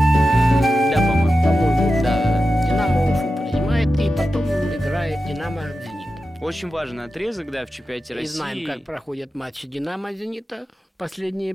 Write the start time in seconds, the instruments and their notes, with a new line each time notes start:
Already playing: fingered electric bass D2, nylon-string guitar D3
0.00 flute A5
0.14 nylon-string guitar A3 C#4 F#4
0.32 fingered electric bass A#1, nylon-string guitar A2
0.50 nylon-string guitar A3 C#4 F#4
0.62 flute G5
0.95 fingered electric bass A1, nylon-string guitar A2 G3 D4 E4, flute G5
1.14 fingered electric bass E2
1.26 flute F#5
1.43 nylon-string guitar G3 D4 E4
1.60 fingered electric bass A1, nylon-string guitar E3
1.77 nylon-string guitar G3 D4 E4
1.89 flute E5
2.04 nylon-string guitar F#3 B3 D4, flute F#5
2.24 fingered electric bass A1, nylon-string guitar A2
2.69 nylon-string guitar F#3 B3 D4
2.87 fingered electric bass F#1, nylon-string guitar A2
3.06 nylon-string guitar F#3 B3 D4
3.52 fingered electric bass G1, nylon-string guitar G2 E3 B3 D4
3.68 fingered electric bass D2
3.97 nylon-string guitar E3 B3 D4
4.15 fingered electric bass G1, nylon-string guitar D3, flute E5
4.33 nylon-string guitar E3 B3 D4
4.46 flute D5
4.62 nylon-string guitar F#3 A3 D4
4.78 fingered electric bass G1, nylon-string guitar G2, flute D5
5.09 flute F#5
5.24 nylon-string guitar F#3 A3 D4
5.42 fingered electric bass G1, nylon-string guitar G2, flute F#5
5.59 nylon-string guitar F#3 A3 D4, flute D5
5.87 flute A5
6.06 fingered electric bass A1, nylon-string guitar A2 G3 C#4 E4
6.23 fingered electric bass E2, flute F#5
6.50 nylon-string guitar G3 C#4 E4, flute E5
6.71 fingered electric bass A1, nylon-string guitar E3
6.86 nylon-string guitar G3 C#4 E4, flute E5
6.99 flute D5
7.15 nylon-string guitar A3 F#4
7.34 fingered electric bass D2, nylon-string guitar D3
7.78 nylon-string guitar A3 F#4
7.98 fingered electric bass D2, nylon-string guitar A2
8.29 nylon-string guitar A3 C#4 F#4
8.62 fingered electric bass A1, nylon-string guitar D3 A3 F#4
8.79 fingered electric bass A1
9.07 nylon-string guitar A3 C#4 F#4
9.26 fingered electric bass D2, nylon-string guitar A2
9.57 nylon-string guitar A3 C#4 F#4